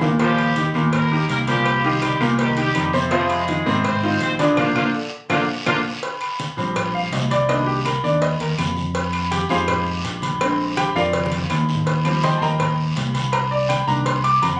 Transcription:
Already playing: fingered electric bass D#2
0.01 grand piano A#2 A#3 A#4, low bongo, high conga, low timbale, short guiro
0.19 grand piano A#2 A#3 A#4, trombone section F3, horn section G3 G4, cowbell, low agogo, long guiro
0.38 cowbell, high conga, low agogo, claves
0.56 grand piano D#3 D#4 G4, cowbell, high conga, short guiro
0.74 fingered electric bass D#2, grand piano A#2 A#3 A#4, trombone section D#3, low agogo, short guiro
0.92 horn section A#3 A#4, cowbell, high conga, low conga, low agogo, long guiro, claves
1.11 grand piano D#3 D#4 G4, high conga
1.29 fingered electric bass C2, horn section A#3 A#4, cowbell, low timbale, low agogo, short guiro
1.47 grand piano A#2 A#3 A#4, trombone section F3, horn section G3 G4, cowbell, high conga, low agogo, short guiro
1.65 cowbell, low agogo, long guiro, claves
1.84 grand piano D#3 D#4 G4, horn section F3 F4, high conga
2.02 trombone section D#3, horn section G3 G4, cowbell, high conga, low agogo, short guiro, claves
2.20 fingered electric bass C2, grand piano A#2 A#3 A#4, horn section F3 F4, short guiro
2.39 trombone section D#3, horn section G3 G4, cowbell, low agogo, long guiro
2.57 grand piano D#3 D#4 G4, horn section G3 G4, cowbell
2.75 fingered electric bass F2, trombone section D#3, cowbell, high conga, low agogo, short guiro, claves
2.93 grand piano C3 C4 C5, high conga, short guiro
3.11 grand piano C3 C4 C5, trombone section F3, horn section G#3 G#4, cowbell, low agogo, long guiro
3.30 cowbell, high conga, low agogo, claves
3.48 grand piano D#3 D#4 F4, cowbell, high conga, short guiro
3.65 fingered electric bass G#2, grand piano C3 C4 C5, trombone section D#3, high conga, low agogo, short guiro
3.84 horn section C4 C5, cowbell, high conga, low conga, low agogo, long guiro, claves
4.03 grand piano D#3 D#4 F4, high conga
4.20 fingered electric bass A#1, horn section C4 C5, cowbell, high conga, low timbale, low agogo, short guiro
4.39 grand piano D3 D4 D5, trombone section F3, horn section G#3 G#4, cowbell, high conga, low agogo, short guiro
4.57 fingered electric bass A#1, horn section F3 A#3 D4 F4, grand piano A#3 D4 F4, cowbell, high conga, high timbale, long guiro, claves
4.75 fingered electric bass A#1, horn section F3 A#3 D4 F4, grand piano A#3 D4 F4, cowbell, high conga, high timbale, long guiro, claves
4.94 trombone section D3
5.29 fingered electric bass A#1, trombone section D3, horn section F3 A#3 D4 F4, grand piano A#3 D4 F4, cowbell, high conga, high timbale, long guiro, claves
5.66 fingered electric bass A#1, trombone section D3, horn section F3 A#3 D4 F4, grand piano A#3 D4 F4, cowbell, high conga, high timbale, long guiro, claves
6.03 cowbell, high conga, low agogo
6.21 cowbell, high conga, low agogo, claves
6.40 cowbell, high conga, short guiro
6.57 fingered electric bass A#1, grand piano F3 G3 C4, low agogo, short guiro
6.76 cowbell, high conga, low conga, low agogo, long guiro, claves
6.94 grand piano F5, high conga
7.12 fingered electric bass C2, grand piano D#5, cowbell, low timbale, low agogo, short guiro
7.31 grand piano D5, cowbell, high conga, low agogo, short guiro
7.48 grand piano D#3 A#3 D4 D#5, cowbell, high conga, low agogo, long guiro, claves
7.62 grand piano F#4
7.67 grand piano G4, high conga
7.85 grand piano A#4, cowbell, high conga, low agogo, short guiro, claves
8.03 fingered electric bass D#2, grand piano D#3 A#3 D4 D5, short guiro
8.22 grand piano D#5, cowbell, high conga, low agogo, long guiro
8.40 fingered electric bass D#2, grand piano A#4, cowbell, high conga
8.58 fingered electric bass F2, cowbell, high conga, low timbale, low agogo, short guiro, claves
8.77 high conga, short guiro
8.95 cowbell, high conga, low agogo, long guiro
9.13 cowbell, high conga, low agogo, claves
9.31 grand piano G4 G5, cowbell, high conga, short guiro
9.49 fingered electric bass F2, grand piano G#3 D#4 F4 G4 G#4 C5 F5, high conga, low agogo, short guiro
9.68 cowbell, high conga, low conga, low agogo, long guiro, claves
9.86 high conga
10.04 fingered electric bass A#1, cowbell, high conga, low agogo, short guiro
10.22 cowbell, high conga, low agogo, short guiro
10.41 grand piano D3 G#3 C4, cowbell, low agogo, long guiro, claves
10.59 high conga
10.77 grand piano G4 G5, cowbell, high conga, low agogo, short guiro, claves
10.95 fingered electric bass F2, grand piano F4 A#4 D5 F5, high conga, short guiro
11.13 cowbell, high conga, low agogo, long guiro
11.26 high conga
11.32 cowbell
11.38 high conga
11.50 fingered electric bass D#2, cowbell, low timbale, low agogo, short guiro, claves
11.69 short guiro
11.75 low conga
11.86 cowbell, high conga, low agogo, long guiro
12.05 grand piano F3 G3 C4, cowbell, high conga, low agogo, claves
12.23 grand piano C5 D#5 G5 C6, cowbell, high conga, short guiro
12.37 fingered electric bass D#2, grand piano A5, low agogo
12.42 grand piano A#4 D#5 G5 A#5, short guiro
12.59 cowbell, high conga, low conga, low agogo, long guiro, claves
12.78 high conga
12.96 fingered electric bass C2, cowbell, high conga, low timbale, low agogo, short guiro
13.14 cowbell, high conga, low agogo, short guiro
13.32 grand piano A#5, cowbell, low agogo, long guiro, claves
13.51 grand piano D5, high conga
13.69 grand piano G5, cowbell, high conga, low agogo, short guiro, claves
13.87 fingered electric bass C2, grand piano D#3 A#3 D4 A#5, short guiro
14.05 grand piano C6, cowbell, high conga, low agogo, long guiro
14.24 grand piano D6, cowbell, high conga
14.42 fingered electric bass F2, grand piano A#5, cowbell, high conga, low agogo, short guiro, claves

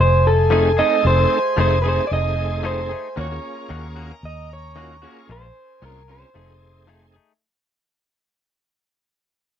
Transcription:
Already playing: horn section A3 G#4 D#5 G#5
0.00 fingered electric bass F1, clean electric guitar C5
0.27 clean electric guitar A4
0.50 clean electric guitar F3 A3 D#4 G#4, tonewheel organ A3 C4 D#4 G#4
0.77 tonewheel organ A3 C4 D#4 A4, clean electric guitar A3 D#4 G#4 D#5
1.05 fingered electric bass F1, clean electric guitar C5
1.57 fingered electric bass F1, clean electric guitar F3 A3 D#4 G#4 C5, tonewheel organ A3 C4 D#4 G#4
1.82 tonewheel organ A3 C4 D#4 G#4, clean electric guitar D#4 G#4 B4
1.86 clean electric guitar A3 C5
2.07 clean electric guitar D5
2.11 fingered electric bass F1, tonewheel organ A3 C4 D#4 G#4, clean electric guitar D#5
2.63 clean electric guitar F3 A3 D#4 G#4 C5
2.89 clean electric guitar A3 D#4 G#4
3.16 fingered electric bass D#2, clean electric guitar D#3 A#3 C#4 F#4, tonewheel organ A#3 C#4 F4 F#4, horn section C#4 A#4 D#5 A#5
3.20 clean electric guitar C#5
3.31 tonewheel organ A#3 C#4 F4 G#4
3.69 fingered electric bass D#2, clean electric guitar D#3 A#3 C#4 F#4
3.96 clean electric guitar A#3 C#4 F#4
4.23 fingered electric bass D#2, clean electric guitar D#5
4.53 clean electric guitar C#5
4.75 clean electric guitar D#3 A#3 C#4 F#4, tonewheel organ A#3 C#4 F4 F#4
5.02 tonewheel organ A#3 C#4 F4 G#4, clean electric guitar A#3 C#4 F#4
5.29 fingered electric bass A#1, clean electric guitar A#2 G#3 C#4 F4 C5, horn section G#4 A#4 G#5
5.82 fingered electric bass C2, clean electric guitar A#2 G#3 C#4 F4 A#4, tonewheel organ C4 C#4 F4 G#4
6.08 clean electric guitar G#3 C#4 F4 C5, tonewheel organ C4 C#4 F4 G#4
6.34 fingered electric bass F1, clean electric guitar F3 A3 D#4 G#4, tonewheel organ A3 C4 D#4 G#4, horn section A3 D#4 D#5
6.87 clean electric guitar F3 A3 D#4 G#4
7.14 clean electric guitar A3 D#4 G#4

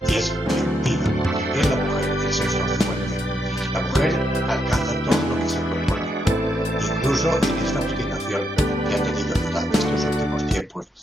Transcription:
Already playing: grand piano F3 A3 C4 C6, tonewheel organ A3 C4 F4 C5, french horn section C4 F4 A4 C5
0.08 fingered electric bass A1, kick, snare, closed hi-hat
0.46 fingered electric bass D2, grand piano E3 F#3 C4, tonewheel organ A3 D4 F#4, french horn section D4 F#4, snare
0.86 high tom
1.06 mid tom
1.25 tonewheel organ E5, mid tom
1.57 grand piano B3, tonewheel organ C#5
1.63 fingered electric bass G1, grand piano G2 D4, tonewheel organ D3 G3 B3 G4 B4 D5, kick, closed hi-hat
1.67 grand piano G4
2.03 closed hi-hat
2.40 fingered electric bass B1, snare, closed hi-hat
2.78 tonewheel organ G4 B4 D5, snare, closed hi-hat
3.19 closed hi-hat
3.57 closed hi-hat
3.92 fingered electric bass C2, grand piano C3 C4 E4 G4, tonewheel organ E3 G3 E4 B4, kick, closed hi-hat
3.96 tonewheel organ C4 G4
4.35 closed hi-hat
4.73 fingered electric bass D2, kick, snare, closed hi-hat
5.08 fingered electric bass E2, grand piano E3 G#3 B3 D4 E4, tonewheel organ F#4, snare
5.12 tonewheel organ G#3 D4, grand piano B4, closed hi-hat
5.50 closed hi-hat
5.86 tonewheel organ E5, kick, closed hi-hat
6.24 fingered electric bass A1, grand piano A2 B3 E4, tonewheel organ E3 A3 C4 A4 D5, kick, closed hi-hat
6.29 grand piano C4 A4
6.65 closed hi-hat
7.03 fingered electric bass C2, closed hi-hat
7.41 fingered electric bass G1, grand piano G2 C4 D4 G4, tonewheel organ E3 G3 C4 G4 D5, snare, closed hi-hat
7.50 grand piano E4
7.81 closed hi-hat
8.20 closed hi-hat
8.56 fingered electric bass D2, tonewheel organ D3 G3 B3 D4 B4, grand piano D3 A3 D4 G4, kick, closed hi-hat
8.62 grand piano B3
8.97 closed hi-hat
9.35 fingered electric bass E2, kick, snare, closed hi-hat
9.70 fingered electric bass D2, tonewheel organ D3 F#4, grand piano A3, snare, closed hi-hat
9.74 grand piano D3 D4 F4, tonewheel organ A3
9.85 grand piano F#4
10.09 tonewheel organ D5, closed hi-hat
10.49 tonewheel organ E5, kick, closed hi-hat

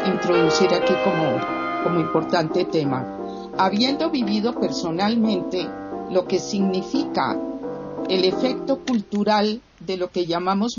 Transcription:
Already playing: saxophone section C4
0.00 saxophone section D#3 G4 G#4
0.10 grand piano F2
0.33 saxophone section G#3 D#4 G4 A#4
0.44 grand piano G#3 D#4 F4 G4
0.78 grand piano C2, saxophone section G#3 D#4 G4 C5
1.12 grand piano G#3 D#4 F4 G4
1.37 saxophone section G#3 C4 D#4 F4
1.47 grand piano C2
1.81 grand piano G#3 D#4 F4 G4
2.16 grand piano C2
2.50 grand piano G#3 D#4 F4 G4
2.84 grand piano G2 G3
3.18 grand piano G3 A#3 F4
3.53 grand piano C#2
3.87 grand piano G3 A#3 F4
4.21 grand piano C2
4.55 grand piano A#3 C4 C#4 E4
4.90 grand piano G1
5.23 grand piano A#3 C4 C#4 E4
5.58 grand piano G2
5.91 grand piano G3 A#3 F4
6.26 grand piano C#2
6.60 grand piano G3 A#3 F4
6.94 grand piano C2 E3
7.28 grand piano A#3 C4 C#4 E4
7.63 grand piano G1 G2
7.97 grand piano A#3 C4 C#4 E4
8.31 grand piano F2 F3 G#3 D#4 G4

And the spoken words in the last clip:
introducir aquí como, como importante tema. Habiendo vivido personalmente lo que significa el efecto cultural de lo que llamamos